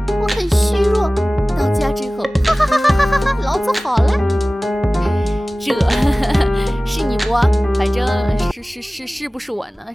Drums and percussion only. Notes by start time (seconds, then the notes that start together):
0.08 closed hi-hat
0.30 clap, closed hi-hat
0.52 kick
0.63 closed hi-hat
0.84 closed hi-hat
0.95 closed hi-hat
1.17 closed hi-hat
1.49 closed hi-hat
1.81 closed hi-hat
2.02 closed hi-hat
2.25 cross-stick
2.35 kick, cross-stick, closed hi-hat
2.46 clap, closed hi-hat
2.57 closed hi-hat
2.68 closed hi-hat
2.73 closed hi-hat
2.79 closed hi-hat
2.84 closed hi-hat
2.89 kick, closed hi-hat
3.22 closed hi-hat
3.54 closed hi-hat
3.75 clap, closed hi-hat
3.97 kick
4.08 closed hi-hat
4.30 closed hi-hat
4.41 closed hi-hat
4.62 closed hi-hat
4.94 closed hi-hat
5.26 closed hi-hat
5.48 closed hi-hat
5.70 cross-stick
5.81 kick, closed hi-hat
5.91 clap, closed hi-hat
6.02 kick, closed hi-hat
6.13 closed hi-hat
6.24 closed hi-hat
6.35 kick, closed hi-hat
6.67 closed hi-hat
6.99 closed hi-hat
7.20 clap, closed hi-hat
7.43 kick
7.53 closed hi-hat
7.75 closed hi-hat
7.86 closed hi-hat
8.07 closed hi-hat
8.39 closed hi-hat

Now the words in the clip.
我很虚弱。到家之后，哈哈哈哈哈哈，老子好了。这是你不？反正是是是是不是我呢？